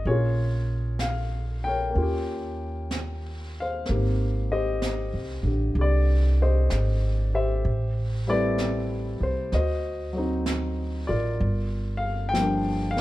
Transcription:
0.04 A#1 A#3 C#4 F4 G#4 C#5, brush sweep
0.11 F4
0.99 F5, brush sweep, snare, hi-hat pedal
1.64 A#4 C#5 G5
1.91 A#3 C#4, brush sweep
1.95 D#2 F4
2.02 G4
2.91 brush sweep, snare, hi-hat pedal
3.60 C5 F5
3.86 G#1 A#3 C4, brush sweep, snare
3.90 D#3 G4
4.52 G4 C5 D#5
4.82 brush sweep, snare, hi-hat pedal
5.13 C2
5.43 A1 D3 G4
5.75 C2 G4, brush sweep
5.81 D5
6.42 G4 C5 D#5
6.70 G#1, brush sweep, snare, hi-hat pedal
7.34 G4 C5 E5
7.64 A1, brush sweep
8.27 G3 A3 C4 E4 G4 B4 D5
8.58 brush sweep, snare, hi-hat pedal
9.20 C2 C5
9.52 D2 F#4 C5 D#5, brush sweep, snare
10.13 F#3 C4
10.18 D#4
10.46 brush sweep, snare, hi-hat pedal
11.07 A1 F4 A#4 D5
11.40 G1, brush sweep
11.97 F5
12.29 G5
12.33 F3 G3, brush sweep, snare, hi-hat pedal
12.38 A#3 D4
12.91 F5
12.97 A#4, snare

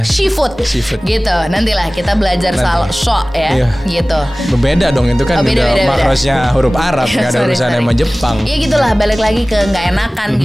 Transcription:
0.10 C#4 G#4 C5 D#5 A#5, kick
0.24 snare
0.58 kick, snare
1.07 kick
1.56 kick, snare
2.05 F5, kick
2.54 kick, snare
3.02 kick
3.51 kick, snare
3.99 F#3 B3 C#4 G#4 A#4 B4 F#5 A#5, kick
4.14 snare
4.38 F#3 B3 C#4 C#5
4.49 kick, snare
4.73 F#3 B3 C#4 A#4
4.97 kick
5.21 F#3 B3 C#4 A#4
5.46 kick, snare
5.60 F#3 B3 C#4 A#4
5.70 F#3 B3 C#4 C#5
5.95 F3 D4 D#4 A4 C5 D5 F5, kick
6.33 F3 D4 D#4 A#4
6.44 kick, snare
6.68 F3 D4 D#4 A#4
7.90 G#3 C#4 D#4 C5 D#6, kick
8.04 snare, closed hi-hat
8.14 A#1, open hi-hat, high conga
8.28 G#3 C#4 D#4 D#5, closed hi-hat, low conga
8.39 kick, snare
8.53 A#2
8.63 G#3 C#4 D#4 C5, open hi-hat, low conga
8.77 F4, closed hi-hat, high conga
8.88 F1 F4, kick
9.02 closed hi-hat
9.12 G#3 C#4 D#4 C5, open hi-hat
9.26 A#1, closed hi-hat
9.36 kick, snare
9.50 G#3 C#4 D#4 C5, closed hi-hat, high conga, low conga
9.60 A#1 G#3 C#4 D#4 A#4 D#5, open hi-hat
9.75 A#4, closed hi-hat
9.85 G#3 C#4 D#4 A#4, kick
10.00 closed hi-hat

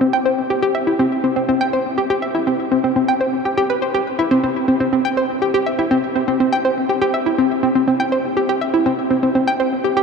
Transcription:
0.01 C4
0.13 G5
0.26 C5
0.50 G4
0.62 G4
0.75 E5
0.87 E4
0.99 C4
1.24 C4
1.36 C4
1.49 C4
1.61 G5
1.73 C5
1.98 G4
2.10 G4
2.22 E5
2.35 E4
2.47 C4
2.72 C4
2.84 C4
2.96 C4
3.08 G5
3.21 C5
3.45 G4
3.58 G4
3.70 B4
3.82 C5
3.94 G4
4.19 E4
4.31 C4
4.44 C4
4.68 C4
4.80 C4
4.93 C4
5.05 G5
5.17 C5
5.42 G4
5.54 G4
5.66 E5
5.79 E4
5.91 C4
6.16 C4
6.28 C4
6.40 C4
6.52 G5
6.65 C5
6.89 G4
7.02 G4
7.14 E5
7.26 E4
7.38 C4
7.63 C4
7.75 C4
7.88 C4
8.00 G5
8.12 C5
8.37 G4
8.49 G4
8.61 E5
8.74 E4
8.86 C4
9.11 C4
9.23 C4
9.35 C4
9.48 G5
9.60 C5
9.84 G4
9.97 G4

